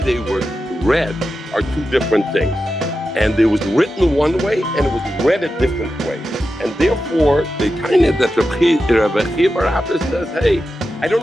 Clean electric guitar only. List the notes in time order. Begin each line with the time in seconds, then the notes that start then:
0.03 D5
0.26 B4
0.41 F#4
2.00 E5
2.13 G5
2.28 E5
2.41 E5
2.53 G5
2.67 E5
2.80 E5
2.93 G5
3.06 E5
3.19 D5
4.63 C6
4.81 G5
5.05 F5
5.21 D5
5.45 A#4
5.60 F4
5.83 D4
6.43 D4
6.81 E4
7.05 D4
7.20 E4
7.61 F4
8.00 G4
8.26 A4
8.39 B4
8.64 A4
8.80 G4
9.06 G4
9.21 F4
9.63 E4
10.02 D4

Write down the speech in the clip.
they were read are two different things, and it was written one way and it was read a different way, and therefore they tiny that Rabbi Chia says, "Hey, I don't